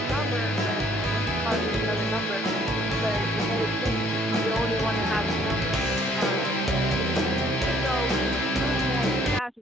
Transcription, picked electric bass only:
0.10 0.66 G#2 medium
0.80 0.99 G#1 medium
1.04 1.22 G#1 medium
1.28 1.65 E2 medium
1.74 1.93 A1 medium
1.97 2.16 A1 loud
2.68 2.87 A1 medium
2.91 3.10 A1 medium
3.15 3.71 A1 medium
3.85 4.42 A2 loud
4.56 4.75 A1 medium
4.79 4.98 A1 medium
5.02 5.40 E2 loud
5.50 5.69 A1 medium
5.73 5.92 C2 loud
6.68 6.86 C2 loud
6.91 7.47 E2 medium
7.62 8.37 C2 loud
8.55 8.74 C2 loud
8.79 9.16 C2 medium
9.26 9.39 G1 loud

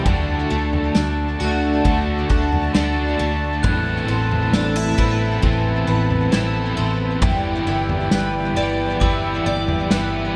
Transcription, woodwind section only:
0.06 3.47 F#4 medium
0.06 3.47 A4 medium
0.06 3.47 D5 medium
0.06 7.18 A5 medium
3.64 10.36 E4 medium
3.64 7.19 A4 medium
3.64 10.36 B4 medium
7.22 9.00 D5 medium
7.22 10.36 G5 medium
9.02 10.36 E5 medium

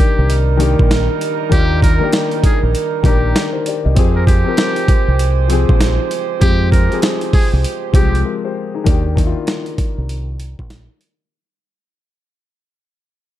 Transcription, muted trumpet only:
0.00 0.44 G4 medium
1.53 1.80 G4 loud
1.83 2.10 A#4 medium
2.45 2.62 G#4 medium
3.05 3.52 G4 medium
4.16 4.26 A#4 medium
4.27 5.34 G4 medium
6.42 6.69 G4 loud
6.72 7.00 A#4 medium
7.33 7.51 G#4 medium
7.95 8.24 G4 medium

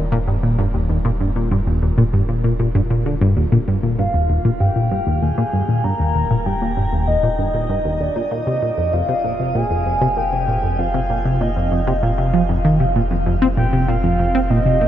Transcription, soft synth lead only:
3.99 4.62 F5 loud
4.60 5.24 G5 loud
5.22 5.85 G#5 loud
5.84 6.47 A#5 loud
6.46 7.07 G5 loud
7.07 8.02 D#5 loud
8.00 8.33 D5 medium
8.31 8.95 D#5 loud
8.93 9.57 F5 loud
9.55 10.19 G#5 loud
10.17 10.81 G5 loud
10.79 11.42 F5 loud
11.41 12.04 D#5 medium
12.03 12.96 F5 medium
13.57 13.90 G5 loud
13.88 14.52 F5 loud
14.50 14.87 D#5 loud

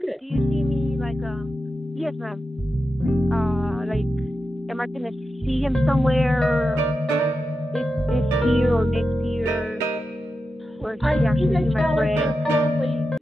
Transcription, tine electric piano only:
0.30 2.98 D#3 medium
0.30 2.99 A#3 medium
0.30 3.00 C4 medium
0.36 3.01 D4 medium
0.36 3.02 G4 medium
3.00 5.68 F3 medium
3.00 5.69 A#3 medium
3.04 5.70 C4 medium
3.04 5.71 D#4 medium
3.04 5.72 G4 medium
5.74 8.40 D3 medium
5.74 8.40 D#3 medium
5.74 8.40 A#3 soft
5.74 6.44 C5 medium
6.42 7.11 D#5 loud
7.09 7.78 D5 loud
7.75 8.10 C5 medium
8.09 8.44 A4 medium
8.42 8.90 G3 medium
8.42 8.90 A#3 medium
8.42 8.91 D#4 medium
8.42 8.98 A#4 medium
8.96 10.75 C5 medium
11.12 12.10 D3 medium
11.12 12.10 D#3 medium
11.12 12.10 A#3 medium
11.12 11.82 C5 loud
11.78 12.49 D#5 loud
12.45 12.78 D#3 soft
12.45 12.78 A#3 soft
12.45 12.78 D4 soft
12.45 13.16 D5 loud
13.12 13.18 C5 medium

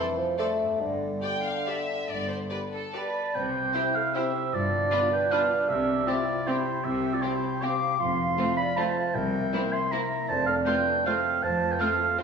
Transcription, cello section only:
0.80 1.15 G2 soft
2.08 2.43 G2 soft
3.35 3.68 C3 medium
4.53 4.85 G2 medium
5.69 6.00 C3 medium
6.85 7.16 C3 medium
8.00 8.31 F2 medium
9.14 9.46 C2 medium
10.29 10.60 F2 medium
11.43 11.74 F2 medium

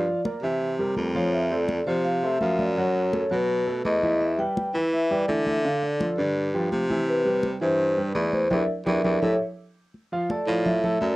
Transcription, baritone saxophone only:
0.43 0.93 C3 medium
0.97 1.81 F2 medium
1.87 2.37 C3 medium
2.41 3.25 F#2 medium
3.31 3.81 B2 medium
3.85 4.42 E2 medium
4.74 5.24 E3 medium
5.28 6.12 D3 medium
6.18 6.68 G2 medium
6.72 7.55 C3 medium
7.61 8.11 G2 medium
8.15 8.48 E2 medium
8.51 8.64 E2 medium
8.86 9.00 E2 loud
9.04 9.18 E2 medium
9.22 9.35 A2 medium
10.47 10.97 A2 loud
11.01 11.16 F#2 loud

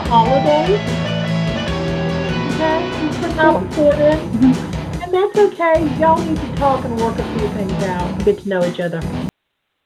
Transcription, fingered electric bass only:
0.06 0.19 A1 loud
0.26 0.40 G1 loud
0.47 0.74 A1 loud
0.87 1.01 E2 loud
1.08 1.21 A1 medium
1.27 1.41 A1 loud
1.48 1.61 F#1 medium
1.68 1.82 E1 medium
1.88 2.02 E1 medium
2.09 2.23 E1 loud
2.29 2.43 A#1 loud
2.49 2.77 B0 medium
2.90 3.04 B0 loud
3.10 3.24 B0 medium
3.30 3.49 B0 medium
3.51 3.70 B0 medium
3.71 3.81 B0 medium
3.81 3.91 B0 medium
3.91 4.11 D1 medium
4.13 4.22 E1 medium
4.23 4.31 B0 medium
4.32 4.42 B0 medium
4.43 4.52 A1 medium
4.53 4.63 B0 medium
4.63 4.72 B0 medium
4.73 4.83 B0 medium
4.83 4.93 B0 medium
5.75 5.85 B0 medium
5.85 5.94 E1 medium
5.95 6.05 B0 medium
6.06 6.16 B0 medium
6.16 6.26 B0 medium
6.26 6.36 B0 medium
6.36 6.46 B0 medium
6.47 6.56 B0 medium
6.56 6.76 B0 medium
6.78 6.97 B0 medium
6.98 7.07 B0 medium
7.08 7.18 B0 medium
7.18 7.37 D1 medium
7.39 7.48 E1 medium
7.50 7.59 B0 medium
7.60 7.68 B0 medium
7.69 7.79 A1 medium
7.81 7.90 B0 medium
7.91 7.99 B0 medium
7.99 8.09 B0 medium
8.11 8.20 B0 medium
9.02 9.12 B0 medium
9.13 9.21 E1 medium
9.22 9.29 B0 medium

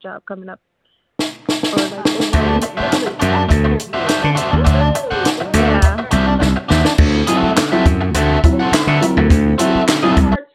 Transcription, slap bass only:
2.34 2.57 D2 loud
2.80 muted slap bass stroke soft
3.22 3.45 F#2 medium
3.51 3.73 D2 medium
4.24 4.35 D3 medium
4.53 4.67 D#2 medium
4.67 4.90 D2 medium
5.12 muted slap bass stroke soft
5.54 5.76 D2 medium
6.12 6.35 C2 medium
6.42 6.53 C2 medium
6.71 6.82 D#2 medium
6.98 7.21 D2 loud
7.43 muted slap bass stroke soft
7.86 8.09 F#2 medium
8.14 8.37 D2 medium
8.72 muted slap bass stroke soft
8.87 8.98 D3 medium
9.17 9.27 D2 medium
9.30 9.53 D2 loud
9.75 muted slap bass stroke soft
10.17 10.36 C2 loud

